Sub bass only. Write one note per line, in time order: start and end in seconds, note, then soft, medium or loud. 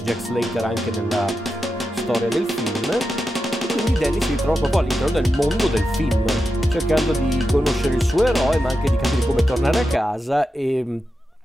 3.87 3.95 F#1 loud
4.04 4.38 F#1 medium
4.39 4.72 F#1 loud
4.73 5.24 F#1 medium
5.25 5.33 F#1 loud
5.42 5.75 F#1 medium
5.77 6.10 F#1 loud
6.11 6.62 F#1 medium
6.63 6.71 F#1 loud
6.80 7.13 F#1 medium
7.15 7.48 F#1 loud
7.49 8.00 F#1 medium
8.01 8.09 F#1 loud
8.18 8.51 F#1 medium
8.53 8.86 F#1 loud
8.87 9.04 F#1 medium
9.04 9.20 C#2 medium
9.22 9.30 C#2 medium
9.30 9.38 F#1 medium
9.39 9.47 C#2 loud
9.56 9.89 C#2 medium
9.91 9.96 C#2 loud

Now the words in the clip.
Jack Slater anche nella storia del film, E quindi Danny si ritrova proprio all'interno del mondo del film, cercando di conoscere il suo eroe, ma anche di capire come tornare a casa e mm,